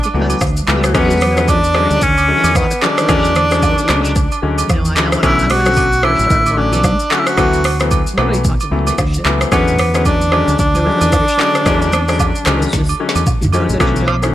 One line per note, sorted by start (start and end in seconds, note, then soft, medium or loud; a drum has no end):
0.00 0.68 D4 loud
0.00 high agogo medium
0.00 shaker soft
0.14 0.33 C#2 medium
0.14 0.35 E3 medium
0.14 0.35 F#3 medium
0.14 0.36 A3 medium
0.14 0.36 B3 medium
0.30 high agogo medium
0.30 shaker medium
0.41 0.60 D2 loud
0.41 kick loud
0.41 cross-stick medium
0.41 low woodblock medium
0.41 shaker medium
0.57 shaker medium
0.67 0.95 C#2 loud
0.67 0.89 E3 medium
0.67 0.89 F#3 medium
0.67 0.89 A3 medium
0.67 0.89 B3 medium
0.67 clap medium
0.67 high agogo medium
0.84 cross-stick loud
0.84 shaker medium
0.94 1.87 E2 loud
0.94 1.16 D3 medium
0.94 1.16 F#3 medium
0.94 1.16 G#3 medium
0.94 1.50 B3 loud
0.94 1.16 C#4 loud
0.94 kick loud
0.94 cross-stick loud
0.94 high agogo medium
0.94 shaker medium
1.10 shaker medium
1.21 cross-stick loud
1.21 open hi-hat medium
1.21 high agogo medium
1.36 1.56 D3 medium
1.36 1.56 F#3 medium
1.36 1.56 G#3 medium
1.36 1.56 C#4 medium
1.36 cross-stick medium
1.36 shaker soft
1.48 2.04 D4 loud
1.48 kick medium
1.48 high agogo medium
1.48 shaker medium
1.64 shaker medium
1.74 1.96 D3 medium
1.74 1.96 F#3 medium
1.74 1.96 G#3 medium
1.74 1.96 C#4 medium
1.74 cross-stick loud
1.74 high agogo medium
1.91 1.99 D2 medium
1.91 shaker medium
2.02 2.32 D2 medium
2.02 2.58 C#4 loud
2.02 kick loud
2.02 shaker medium
2.17 high agogo medium
2.17 shaker medium
2.28 2.50 D3 medium
2.28 2.50 F#3 medium
2.28 2.50 G#3 medium
2.28 2.50 C#4 medium
2.44 2.63 E2 loud
2.44 high agogo medium
2.44 shaker medium
2.55 2.84 B3 loud
2.55 kick loud
2.55 cross-stick medium
2.55 low woodblock medium
2.55 shaker medium
2.71 shaker medium
2.81 3.03 D3 medium
2.81 3.03 F#3 medium
2.81 3.03 G#3 medium
2.81 3.03 C#4 medium
2.81 4.97 D4 loud
2.81 clap medium
2.81 high agogo medium
2.98 cross-stick loud
2.98 shaker medium
3.09 3.75 E2 loud
3.09 3.30 D3 medium
3.09 3.30 F#3 medium
3.09 3.30 G#3 medium
3.09 3.30 C#4 loud
3.09 kick loud
3.09 cross-stick loud
3.09 high agogo medium
3.09 shaker medium
3.25 shaker medium
3.35 cross-stick loud
3.35 high agogo medium
3.35 shaker medium
3.51 3.70 D3 medium
3.51 3.70 F#3 medium
3.51 3.70 G#3 medium
3.51 3.70 C#4 medium
3.51 cross-stick medium
3.51 shaker medium
3.62 kick medium
3.62 high agogo medium
3.62 low woodblock medium
3.62 shaker medium
3.78 shaker medium
3.89 4.27 C#2 loud
3.89 4.10 D3 medium
3.89 4.10 F#3 medium
3.89 4.10 G#3 medium
3.89 4.11 C#4 medium
3.89 cross-stick loud
3.89 clap loud
3.89 high agogo medium
3.89 shaker medium
4.05 shaker medium
4.16 kick loud
4.16 shaker medium
4.32 high agogo medium
4.32 shaker soft
4.42 4.62 D2 medium
4.42 4.64 D3 medium
4.42 4.64 F#3 medium
4.42 4.64 G#3 medium
4.42 4.64 C#4 medium
4.58 high agogo medium
4.58 shaker medium
4.69 4.97 E2 medium
4.69 kick loud
4.69 cross-stick medium
4.69 low woodblock medium
4.69 shaker medium
4.85 shaker medium
4.95 5.16 D2 medium
4.95 5.17 D3 medium
4.95 5.18 F#3 medium
4.95 5.18 G#3 medium
4.95 5.18 C#4 medium
4.95 clap medium
4.95 high agogo medium
4.95 shaker medium
5.12 cross-stick loud
5.12 shaker medium
5.23 6.15 B1 loud
5.23 5.44 D3 medium
5.23 5.44 F#3 medium
5.23 5.44 A3 medium
5.23 5.45 C#4 loud
5.23 5.52 E4 loud
5.23 kick loud
5.23 cross-stick loud
5.23 high agogo medium
5.23 shaker medium
5.39 shaker medium
5.50 6.06 F#4 loud
5.50 cross-stick loud
5.50 open hi-hat medium
5.50 high agogo medium
5.65 5.85 D3 medium
5.65 5.85 F#3 medium
5.65 5.85 A3 medium
5.65 5.85 C#4 medium
5.65 cross-stick medium
5.65 shaker soft
5.77 kick medium
5.77 high agogo medium
5.77 shaker medium
5.92 shaker medium
6.03 6.25 D3 medium
6.03 6.25 F#3 medium
6.03 6.25 A3 medium
6.03 6.25 C#4 medium
6.03 6.60 E4 loud
6.03 cross-stick loud
6.03 high agogo medium
6.19 6.27 A1 medium
6.19 shaker medium
6.30 6.73 A1 loud
6.30 kick loud
6.30 shaker medium
6.46 high agogo medium
6.46 shaker medium
6.57 6.78 D3 medium
6.57 6.78 F#3 medium
6.57 6.78 A3 medium
6.57 6.78 C#4 medium
6.57 7.13 D4 medium
6.73 6.92 B1 medium
6.73 high agogo medium
6.73 shaker medium
6.84 kick loud
6.84 cross-stick medium
6.84 low woodblock medium
6.84 shaker medium
6.99 shaker medium
7.10 7.32 D3 medium
7.10 7.32 F#3 medium
7.10 7.32 A3 medium
7.10 7.32 C#4 medium
7.10 7.21 F#4 medium
7.10 clap medium
7.10 high agogo medium
7.20 7.29 E4 medium
7.27 7.91 F#4 loud
7.27 cross-stick loud
7.27 shaker medium
7.37 8.03 D2 loud
7.37 7.59 E3 loud
7.37 7.59 F#3 medium
7.37 7.59 A3 medium
7.37 7.59 B3 loud
7.37 kick loud
7.37 cross-stick loud
7.37 high agogo medium
7.37 shaker medium
7.53 shaker medium
7.64 cross-stick loud
7.64 open hi-hat medium
7.64 high agogo medium
7.80 7.99 E3 medium
7.80 7.99 F#3 medium
7.80 7.99 A3 medium
7.80 7.99 B3 medium
7.80 cross-stick loud
7.80 shaker medium
7.91 kick medium
7.91 high agogo medium
7.91 shaker medium
8.07 shaker medium
8.18 8.56 B1 medium
8.18 8.39 E3 medium
8.18 8.39 F#3 medium
8.18 8.39 A3 medium
8.18 8.39 B3 medium
8.18 cross-stick loud
8.18 high agogo medium
8.34 shaker medium
8.45 kick loud
8.45 shaker medium
8.60 high agogo medium
8.60 shaker soft
8.71 8.91 C#2 medium
8.71 8.93 E3 medium
8.71 8.93 F#3 medium
8.71 8.93 A3 medium
8.71 8.93 B3 medium
8.87 high agogo medium
8.87 shaker medium
8.98 9.17 D2 loud
8.98 kick loud
8.98 cross-stick medium
8.98 low woodblock medium
8.98 shaker medium
9.14 shaker medium
9.24 9.44 C#2 medium
9.24 9.46 E3 medium
9.24 9.46 F#3 medium
9.24 9.46 A3 medium
9.24 9.46 B3 medium
9.24 clap medium
9.24 high agogo medium
9.41 cross-stick loud
9.41 shaker medium
9.52 10.44 E2 loud
9.52 9.73 D3 medium
9.52 9.73 F#3 medium
9.52 9.73 G#3 medium
9.52 10.08 B3 loud
9.52 9.73 C#4 loud
9.52 kick loud
9.52 cross-stick loud
9.52 high agogo medium
9.52 shaker medium
9.68 shaker medium
9.79 cross-stick loud
9.79 open hi-hat medium
9.79 high agogo medium
9.94 10.13 D3 medium
9.94 10.13 F#3 medium
9.94 10.13 G#3 medium
9.94 10.13 C#4 medium
9.94 cross-stick medium
9.94 shaker medium
10.05 10.59 D4 loud
10.05 kick medium
10.05 high agogo medium
10.05 shaker medium
10.21 shaker medium
10.32 10.53 D3 medium
10.32 10.53 F#3 medium
10.32 10.53 G#3 medium
10.32 10.54 C#4 medium
10.32 cross-stick loud
10.32 high agogo medium
10.48 10.56 D2 medium
10.48 shaker medium
10.59 10.89 D2 medium
10.59 13.23 D4 loud
10.59 kick loud
10.59 shaker medium
10.75 high agogo medium
10.75 shaker medium
10.86 11.07 D3 medium
10.86 11.07 F#3 medium
10.86 11.07 G#3 medium
10.86 11.07 C#4 medium
11.01 11.20 E2 medium
11.01 high agogo medium
11.01 shaker medium
11.12 kick loud
11.12 cross-stick medium
11.12 low woodblock medium
11.12 shaker medium
11.28 shaker medium
11.38 11.60 D3 medium
11.38 11.60 F#3 medium
11.38 11.61 G#3 medium
11.38 11.61 C#4 medium
11.38 clap medium
11.38 high agogo medium
11.55 cross-stick loud
11.55 shaker medium
11.66 12.32 E2 loud
11.66 11.87 D3 medium
11.66 11.87 F#3 medium
11.66 11.87 G#3 medium
11.66 11.87 C#4 loud
11.66 kick loud
11.66 cross-stick loud
11.66 high agogo medium
11.66 shaker medium
11.82 shaker medium
11.93 cross-stick loud
11.93 high agogo medium
11.93 shaker medium
12.08 12.27 D3 medium
12.08 12.27 F#3 medium
12.08 12.27 G#3 medium
12.08 12.28 C#4 medium
12.08 cross-stick medium
12.08 shaker medium
12.20 kick medium
12.20 high agogo medium
12.20 low woodblock medium
12.20 shaker medium
12.35 shaker medium
12.46 12.65 C#2 loud
12.46 12.68 D3 medium
12.46 12.68 F#3 medium
12.46 12.68 G#3 medium
12.46 12.68 C#4 medium
12.46 cross-stick loud
12.46 clap loud
12.46 high agogo medium
12.46 shaker medium
12.62 shaker medium
12.73 12.92 D2 loud
12.73 kick loud
12.73 snare medium
12.73 shaker medium
12.89 high agogo medium
12.89 shaker soft
13.00 13.21 D3 medium
13.00 13.21 F#3 medium
13.00 13.21 G#3 medium
13.00 13.21 C#4 medium
13.09 snare medium
13.15 13.23 E2 medium
13.15 high agogo medium
13.15 shaker medium
13.27 kick loud
13.27 mid tom medium
13.27 low woodblock medium
13.27 shaker medium
13.42 13.50 D2 medium
13.42 floor tom loud
13.42 shaker medium
13.53 13.75 D3 medium
13.53 13.75 F#3 medium
13.53 13.75 G#3 medium
13.53 13.75 C#4 medium
13.53 high agogo medium
13.53 shaker medium
13.69 13.77 A1 medium
13.69 shaker medium
13.80 14.34 B1 loud
13.80 14.01 D3 medium
13.80 14.01 F#3 medium
13.80 14.02 A3 medium
13.80 14.02 C#4 loud
13.80 kick loud
13.80 cross-stick loud
13.80 high agogo medium
13.80 shaker medium
13.96 shaker medium
14.08 cross-stick loud
14.08 high agogo medium
14.22 14.34 D3 medium
14.22 14.34 F#3 medium
14.22 14.34 A3 medium
14.22 14.34 C#4 medium
14.22 cross-stick medium
14.22 shaker soft